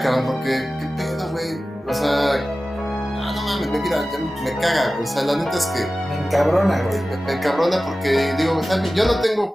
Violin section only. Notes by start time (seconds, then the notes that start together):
0.10 G5
1.90 E5
2.79 G#5
3.24 B5
3.69 B5
4.37 A#5
5.03 G#5
5.48 F#5
6.36 E5
7.03 E5
9.04 F#5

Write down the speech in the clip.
cabrón, porque qué pedo, güey. O sea, no, no mames, me, mira, ya me, me caga, güey. O sea, la neta es que Me encabrona, güey. me, me encabrona porque digo, bien, yo no tengo